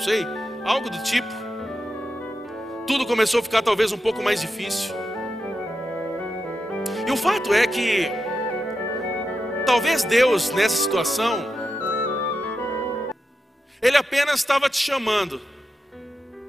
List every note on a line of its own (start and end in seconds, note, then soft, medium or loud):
0.00 0.11 E2 medium
0.00 0.11 G4 soft
0.09 0.88 D2 soft
0.09 0.86 A3 soft
0.09 0.47 F#4 soft
0.09 0.34 F#5 medium
0.09 0.89 D6 soft
0.36 0.47 A5 medium
0.48 0.89 G4 soft
0.61 0.77 G5 medium
0.75 0.86 A5 medium
0.87 1.68 A2 soft
0.87 1.68 A3 soft
0.87 1.66 A4 soft
0.87 1.15 G5 medium
0.87 1.68 C#6 soft
1.14 1.40 F#5 medium
1.41 1.69 E5 medium
1.66 2.47 B2 soft
1.66 2.49 D4 soft
1.66 2.49 G4 soft
1.66 1.95 D5 medium
1.66 2.47 D6 soft
1.94 2.20 C#5 medium
2.20 2.33 B4 soft
2.47 3.81 A2 soft
2.47 3.24 E4 soft
2.47 3.84 A4 soft
2.47 3.28 C#5 soft
2.47 3.81 A5 soft
3.29 3.42 A4 soft
3.57 3.85 G4 soft
3.84 4.10 F#4 soft
4.10 4.35 B2 medium
4.10 4.35 B3 medium
4.10 4.35 B4 medium
4.10 4.16 B5 medium
4.36 4.48 A2 soft
4.36 4.65 A3 medium
4.36 4.48 A4 medium
4.36 4.43 A5 medium
4.62 4.88 G2 medium
4.62 4.91 G3 medium
4.62 4.89 G4 medium
4.62 4.69 G5 medium
4.88 5.00 F#2 medium
4.88 5.16 F#3 medium
4.88 5.17 F#4 medium
4.88 5.68 A4 medium
4.88 5.16 F#5 medium
5.14 5.26 A2 medium
5.14 5.40 A3 medium
5.14 5.42 A4 medium
5.14 5.41 A5 medium
5.40 5.55 G2 medium
5.40 5.56 G3 medium
5.40 5.55 G4 medium
5.40 5.54 G5 medium
5.53 5.66 F#2 medium
5.53 5.66 F#3 medium
5.53 5.66 F#4 medium
5.53 5.69 F#5 medium
5.66 6.19 E2 medium
5.66 6.20 E3 medium
5.66 6.17 E4 medium
5.66 6.45 C#5 medium
5.66 6.21 E5 medium
6.18 6.45 F#2 medium
6.18 6.43 F#3 medium
6.18 6.30 F#4 medium
6.18 6.46 F#5 medium
6.43 6.71 E2 medium
6.43 6.55 E3 medium
6.43 6.72 E4 medium
6.43 7.21 A4 medium
6.43 6.70 E5 medium
6.69 6.97 G2 medium
6.69 6.97 G3 medium
6.69 6.95 G4 medium
6.69 6.76 G5 medium
6.95 7.21 A2 medium
6.95 7.21 A3 medium
6.95 7.21 A4 medium
6.95 7.24 A5 medium
7.21 8.72 D2 medium
7.21 7.36 F#3 medium
7.21 8.02 F#4 medium
7.21 7.36 F#4 medium
7.21 7.50 B5 loud
7.35 7.49 A3 medium
7.35 7.50 A4 medium
7.47 7.62 F#3 medium
7.47 7.63 F#4 medium
7.47 7.74 A5 medium
7.61 7.73 A3 medium
7.61 7.73 A4 medium
7.74 7.87 F#3 medium
7.74 7.88 F#4 medium
7.74 7.80 G5 medium
7.86 8.01 A3 medium
7.86 8.01 A4 medium
7.99 8.13 F#3 medium
7.99 8.14 F#4 medium
7.99 8.78 B4 medium
7.99 8.27 F#5 medium
8.12 8.24 A3 medium
8.12 8.25 A4 medium
8.25 8.39 F#3 medium
8.25 8.39 F#4 medium
8.25 8.51 A5 medium
8.37 8.52 A3 medium
8.37 8.52 A4 medium
8.50 8.65 F#3 medium
8.50 8.64 F#4 medium
8.50 8.63 F#5 medium
8.63 8.76 A3 medium
8.63 8.75 A4 soft
8.63 8.77 E5 medium
8.75 10.29 F#2 medium
8.75 8.91 F#3 medium
8.75 8.89 A4 medium
8.75 10.27 A4 medium
8.75 9.00 D5 loud
8.88 9.03 A3 medium
8.88 9.03 F#4 medium
9.01 9.16 F#3 medium
9.01 9.15 A4 medium
9.01 9.25 F#5 medium
9.13 9.26 A3 medium
9.13 9.25 F#4 medium
9.25 9.41 F#3 medium
9.25 9.40 A4 medium
9.25 9.50 E5 loud
9.38 9.53 A3 medium
9.38 9.53 F#4 medium
9.51 9.65 F#3 medium
9.51 9.65 A4 medium
9.51 10.00 D5 loud
9.64 9.76 A3 medium
9.64 9.76 F#4 medium
9.76 9.91 F#3 medium
9.76 9.90 A4 medium
9.89 10.04 A3 medium
9.89 10.03 F#4 medium
10.00 10.16 F#3 medium
10.00 10.16 A4 medium
10.00 10.06 G5 loud
10.14 10.26 A3 medium
10.14 10.27 F#4 medium
10.26 11.05 G2 medium
10.26 10.42 D4 medium
10.26 10.42 G4 medium
10.26 11.51 G4 medium
10.26 10.32 B5 loud
10.40 10.54 B3 medium
10.40 10.55 B4 medium
10.53 10.68 D4 medium
10.53 10.67 G4 medium
10.53 10.59 B5 loud
10.66 10.78 B3 medium
10.66 10.78 B4 medium
10.79 10.93 D4 medium
10.79 10.93 G4 medium
10.79 10.85 D6 loud
10.91 11.03 B3 medium
10.91 11.04 B4 medium
11.04 11.80 A2 medium
11.04 11.18 C#4 medium
11.04 11.18 E4 medium
11.04 11.11 C#6 medium
11.17 11.31 A3 medium
11.17 11.31 C#4 medium
11.29 11.43 C#4 medium
11.29 11.43 E4 medium
11.29 11.36 E6 loud
11.42 11.53 A3 medium
11.42 11.54 C#4 medium
11.54 11.68 C#4 medium
11.54 11.69 E4 medium
11.54 11.82 F#6 loud
11.67 11.79 A3 medium
11.67 11.80 C#4 medium
11.79 12.40 D2 medium
11.79 11.94 F#3 medium
11.79 11.94 F#4 medium
11.79 12.53 A4 medium
11.79 12.08 E6 loud
11.92 12.07 A3 medium
11.92 12.07 A4 medium
12.05 12.19 F#3 medium
12.05 12.20 F#4 medium
12.05 12.34 D6 medium
12.18 12.30 A3 medium
12.18 12.31 A4 medium
12.31 12.45 F#3 medium
12.31 12.46 F#4 medium
12.31 12.56 C#6 loud
12.43 12.55 A3 medium
12.43 12.57 A4 medium
12.56 13.12 D#2 medium
12.56 12.70 B3 medium
12.56 12.71 F#4 medium
12.56 13.12 B4 medium
12.56 13.07 B5 medium
12.68 12.83 A3 medium
12.68 12.84 D#4 medium
12.82 12.96 B3 medium
12.82 12.97 F#4 medium
12.94 13.06 A3 medium
12.94 13.08 D#4 medium
13.07 13.12 B3 medium
13.07 13.12 F#4 medium
13.07 13.12 A5 medium